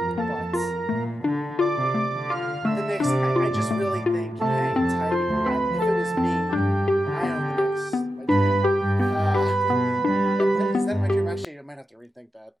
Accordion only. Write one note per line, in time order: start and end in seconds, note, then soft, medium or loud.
0.00 0.21 A#4 medium
0.19 0.55 A4 medium
0.54 1.03 A#4 medium
1.60 2.33 D5 medium
2.31 2.67 F5 medium
2.66 3.02 E5 medium
3.02 4.03 D5 medium
4.40 5.14 A4 medium
5.11 5.48 C5 medium
5.45 5.79 B4 medium
5.79 6.54 A4 medium
6.49 7.88 G4 medium
8.29 8.65 B4 loud
8.64 8.99 G4 medium
9.00 9.36 G4 medium
9.35 10.04 B4 medium
10.05 10.71 B4 medium